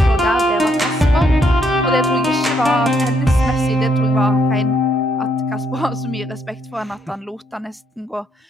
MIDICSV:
0, 0, Header, 1, 4, 480
1, 0, Start_track
1, 0, Key_signature, -3, "minor"
1, 0, Tempo, 410959
1, 1902, Time_signature, 4, 2, 24, 8
1, 9860, End_track
2, 0, Start_track
2, 0, Title_t, "Ambient pad"
2, 0, Program_c, 0, 92
2, 0, Note_on_c, 0, 48, 86
2, 0, Note_on_c, 0, 60, 80
2, 0, Note_on_c, 0, 75, 78
2, 0, Note_on_c, 0, 79, 95
2, 3784, Note_off_c, 0, 48, 0
2, 3784, Note_off_c, 0, 60, 0
2, 3784, Note_off_c, 0, 75, 0
2, 3784, Note_off_c, 0, 79, 0
2, 3821, Note_on_c, 0, 48, 85
2, 3821, Note_on_c, 0, 60, 77
2, 3821, Note_on_c, 0, 75, 77
2, 3821, Note_on_c, 0, 79, 97
2, 8160, Note_off_c, 0, 75, 0
2, 8160, Note_off_c, 0, 79, 0
2, 8161, Note_off_c, 0, 48, 0
2, 8161, Note_off_c, 0, 60, 0
2, 9860, End_track
3, 0, Start_track
3, 0, Title_t, "Clean electric guitar"
3, 0, Program_c, 1, 27
3, 0, Note_on_c, 1, 67, 104
3, 165, Note_off_c, 1, 67, 0
3, 222, Note_on_c, 1, 65, 88
3, 673, Note_off_c, 1, 65, 0
3, 700, Note_on_c, 1, 63, 75
3, 885, Note_off_c, 1, 63, 0
3, 1180, Note_on_c, 1, 62, 84
3, 1365, Note_off_c, 1, 62, 0
3, 1422, Note_on_c, 1, 63, 79
3, 1606, Note_off_c, 1, 63, 0
3, 1659, Note_on_c, 1, 65, 83
3, 1844, Note_off_c, 1, 65, 0
3, 1898, Note_on_c, 1, 67, 116
3, 2084, Note_off_c, 1, 67, 0
3, 2145, Note_on_c, 1, 65, 72
3, 2595, Note_off_c, 1, 65, 0
3, 2621, Note_on_c, 1, 63, 83
3, 2805, Note_off_c, 1, 63, 0
3, 3102, Note_on_c, 1, 62, 79
3, 3286, Note_off_c, 1, 62, 0
3, 3342, Note_on_c, 1, 60, 81
3, 3526, Note_off_c, 1, 60, 0
3, 3818, Note_on_c, 1, 60, 83
3, 5213, Note_off_c, 1, 60, 0
3, 9860, End_track
4, 0, Start_track
4, 0, Title_t, "Drums"
4, 222, Note_on_c, 9, 42, 70
4, 338, Note_off_c, 9, 42, 0
4, 461, Note_on_c, 9, 42, 82
4, 578, Note_off_c, 9, 42, 0
4, 701, Note_on_c, 9, 42, 61
4, 782, Note_off_c, 9, 42, 0
4, 782, Note_on_c, 9, 42, 49
4, 862, Note_off_c, 9, 42, 0
4, 862, Note_on_c, 9, 42, 37
4, 941, Note_off_c, 9, 42, 0
4, 941, Note_on_c, 9, 39, 102
4, 941, Note_on_c, 9, 42, 76
4, 1058, Note_off_c, 9, 39, 0
4, 1058, Note_off_c, 9, 42, 0
4, 1181, Note_on_c, 9, 36, 94
4, 1181, Note_on_c, 9, 42, 75
4, 1298, Note_off_c, 9, 36, 0
4, 1298, Note_off_c, 9, 42, 0
4, 1421, Note_on_c, 9, 36, 89
4, 1538, Note_off_c, 9, 36, 0
4, 1661, Note_on_c, 9, 36, 90
4, 1662, Note_on_c, 9, 42, 79
4, 1778, Note_off_c, 9, 36, 0
4, 1779, Note_off_c, 9, 42, 0
4, 1902, Note_on_c, 9, 42, 70
4, 2018, Note_off_c, 9, 42, 0
4, 2381, Note_on_c, 9, 42, 79
4, 2498, Note_off_c, 9, 42, 0
4, 2621, Note_on_c, 9, 42, 56
4, 2738, Note_off_c, 9, 42, 0
4, 2861, Note_on_c, 9, 42, 75
4, 2862, Note_on_c, 9, 39, 102
4, 2978, Note_off_c, 9, 42, 0
4, 2979, Note_off_c, 9, 39, 0
4, 3101, Note_on_c, 9, 42, 74
4, 3218, Note_off_c, 9, 42, 0
4, 3341, Note_on_c, 9, 42, 55
4, 3421, Note_off_c, 9, 42, 0
4, 3421, Note_on_c, 9, 42, 71
4, 3501, Note_off_c, 9, 42, 0
4, 3501, Note_on_c, 9, 42, 85
4, 3581, Note_off_c, 9, 42, 0
4, 3581, Note_on_c, 9, 42, 75
4, 3698, Note_off_c, 9, 42, 0
4, 3821, Note_on_c, 9, 36, 103
4, 3821, Note_on_c, 9, 49, 83
4, 3938, Note_off_c, 9, 36, 0
4, 3938, Note_off_c, 9, 49, 0
4, 9860, End_track
0, 0, End_of_file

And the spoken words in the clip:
slå der, det var Kasper. Og det tror jeg ikke var tennismessig, det tror jeg var ren at Kasper har så mye respekt for han at han lot han nesten gå,